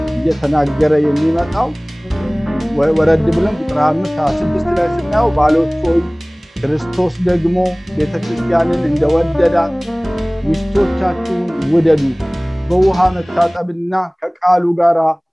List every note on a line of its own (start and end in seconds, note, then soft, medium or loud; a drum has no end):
0.00 0.31 D#4 medium
0.06 0.76 C2 medium
0.06 kick soft
0.06 ride medium
0.30 snare medium
0.43 hi-hat pedal medium
0.43 ride medium
0.66 0.79 G3 medium
0.66 0.79 A3 medium
0.66 0.79 C4 medium
0.66 0.79 D#4 medium
0.66 ride soft
0.79 1.48 F2 medium
0.79 kick soft
0.79 ride medium
1.03 1.37 G3 medium
1.03 1.37 A3 medium
1.03 1.37 C4 medium
1.03 1.37 D#4 medium
1.16 snare soft
1.16 hi-hat pedal medium
1.16 ride medium
1.38 1.51 F3 medium
1.38 1.51 G#3 medium
1.38 1.51 C4 medium
1.38 1.51 D4 medium
1.38 kick medium
1.38 ride soft
1.51 2.06 A#1 medium
1.51 kick soft
1.51 ride medium
1.75 ride soft
1.89 hi-hat pedal medium
1.89 ride medium
2.03 2.14 F#3 medium
2.10 2.22 F2 medium
2.10 2.23 F3 medium
2.10 2.49 G3 medium
2.10 2.23 G#3 medium
2.10 2.23 C4 medium
2.10 2.23 D4 medium
2.10 kick medium
2.10 ride medium
2.23 2.92 F1 medium
2.46 2.58 F3 medium
2.46 2.59 G#3 medium
2.46 2.60 G#3 medium
2.46 2.59 C4 medium
2.46 2.59 D4 medium
2.60 2.86 A#3 medium
2.60 hi-hat pedal medium
2.60 ride medium
2.83 3.19 G3 medium
2.83 ride soft
2.95 3.50 F1 medium
2.95 kick soft
2.95 ride medium
3.20 3.57 A3 medium
3.32 3.53 G3 medium
3.32 3.53 A3 medium
3.32 3.54 C4 medium
3.32 3.53 D#4 medium
3.32 hi-hat pedal medium
3.32 ride medium
3.55 3.95 C4 medium
3.55 muted upright bass stroke soft
3.68 4.23 A1 medium
3.68 kick soft
3.68 ride medium
3.93 4.30 D4 loud
4.05 hi-hat pedal medium
4.05 ride medium
4.26 4.39 F#1 medium
4.26 4.64 D#4 loud
4.26 snare medium
4.26 ride medium
4.40 4.74 F1 medium
4.40 4.61 G3 medium
4.40 4.61 A3 medium
4.40 4.61 C4 medium
4.40 4.62 D#4 medium
4.65 5.03 F4 loud
4.76 5.10 C2 medium
4.76 5.31 D#3 medium
4.76 5.31 G3 medium
4.76 5.31 A3 medium
4.76 5.31 C4 medium
4.76 hi-hat pedal medium
4.76 ride medium
4.99 5.40 D4 medium
4.99 ride soft
5.12 5.46 C2 medium
5.12 kick soft
5.12 ride medium
5.35 5.86 D#4 medium
5.35 kick medium
5.49 5.82 C2 medium
5.49 hi-hat pedal medium
5.49 ride medium
5.71 ride soft
5.84 6.39 D2 medium
5.84 6.06 F#3 medium
5.84 6.06 A#3 medium
5.84 6.06 C4 medium
5.84 6.06 F4 medium
5.84 kick soft
5.84 ride medium
6.21 hi-hat pedal medium
6.21 ride medium
6.43 muted upright bass stroke soft
6.43 ride soft
6.56 7.25 A#1 medium
6.56 kick soft
6.56 ride medium
6.79 6.91 F#3 medium
6.79 6.92 A#3 medium
6.79 6.92 C4 medium
6.79 6.92 F4 medium
6.93 hi-hat pedal medium
6.93 ride medium
7.15 ride soft
7.28 7.83 G1 medium
7.28 kick soft
7.28 ride medium
7.65 hi-hat pedal medium
7.65 ride medium
7.87 7.99 F1 medium
7.87 8.26 G3 medium
7.87 ride soft
8.00 8.34 A#1 medium
8.00 kick soft
8.00 ride medium
8.23 8.60 A#3 loud
8.23 snare medium
8.23 ride medium
8.37 8.71 B1 medium
8.37 8.73 A3 medium
8.37 8.74 A#3 medium
8.37 8.74 D4 medium
8.37 8.74 F4 medium
8.37 hi-hat pedal medium
8.60 8.86 C4 loud
8.60 ride soft
8.73 9.41 C2 medium
8.73 kick soft
8.73 ride medium
8.89 9.00 D4 medium
8.96 9.33 E4 loud
8.96 ride soft
9.09 hi-hat pedal medium
9.09 ride medium
9.34 9.72 D4 medium
9.45 9.99 G1 medium
9.45 kick soft
9.45 ride medium
9.70 9.82 C4 medium
9.81 10.08 A#3 medium
9.81 hi-hat pedal medium
9.81 ride medium
10.03 10.16 F#1 medium
10.03 10.16 G3 medium
10.03 10.16 A3 medium
10.03 10.41 A3 medium
10.03 10.16 C4 medium
10.03 10.17 D#4 medium
10.03 ride soft
10.16 10.85 F1 medium
10.16 kick soft
10.16 ride medium
10.43 10.75 G3 medium
10.54 hi-hat pedal medium
10.54 ride medium
10.75 11.23 F#3 medium
10.75 11.23 A#3 medium
10.75 11.23 C4 medium
10.75 11.11 C4 medium
10.75 11.23 F4 medium
10.75 kick medium
10.75 ride medium
10.88 11.57 D2 medium
11.15 11.60 A#3 medium
11.25 hi-hat pedal soft
11.25 ride medium
11.48 11.60 A3 medium
11.48 11.60 A#3 medium
11.48 11.60 D4 medium
11.48 11.60 F4 medium
11.48 ride soft
11.61 12.29 G1 medium
11.61 kick soft
11.61 ride medium
11.97 snare soft
11.97 hi-hat pedal medium
11.97 ride medium
12.20 12.67 G3 medium
12.20 12.67 A#3 medium
12.20 12.67 D4 medium
12.20 12.67 E4 medium
12.20 kick medium
12.20 ride soft
12.33 12.88 C2 medium
12.33 kick soft
12.33 ride medium
12.70 hi-hat pedal medium
12.81 snare medium
12.91 13.04 E2 medium
12.91 snare medium
13.04 13.57 F2 medium
13.04 kick medium
13.04 crash medium
13.28 13.40 G3 medium
13.28 13.40 A3 medium
13.28 13.41 C4 medium
13.28 13.41 D#4 medium
13.28 13.40 F4 medium
13.41 hi-hat pedal medium
13.41 ride medium